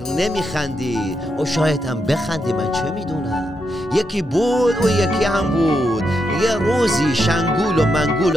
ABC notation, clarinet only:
X:1
M:2/4
L:1/8
Q:1/4=101
K:F#m
V:1 name="Clarinet"
F2 C2 | C2 G,2 | F2 C2 | F2 C2 |
z4 | z4 | z4 |]